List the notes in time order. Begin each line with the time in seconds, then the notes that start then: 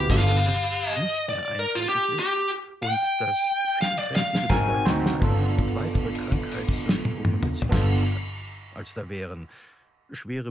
Already playing: G4
0.09 G1 B3 D4 F4 A4 F5, kick, closed hi-hat, crash
0.90 D#5
1.29 D5
1.59 A#4
1.75 F4
1.89 G4
2.19 G4
2.83 G5
3.81 F5, snare
3.99 D5
4.16 F5, snare
4.35 snare
4.50 G#1 C4 D#4 F#4 A#4 G#5, kick, snare
4.85 D2 C4 D#4 F#4 C5, snare
5.06 snare
5.20 G1 B3 D4 F4, kick, crash
5.24 A4
5.59 kick, crash
5.78 crash
5.95 kick, crash
6.15 crash
6.32 kick, crash
6.51 crash
6.69 kick, crash
6.89 snare
7.05 high tom
7.25 mid tom
7.43 mid tom
7.62 floor tom
7.69 G1 B3 D4 F4 A4, kick, crash
7.73 snare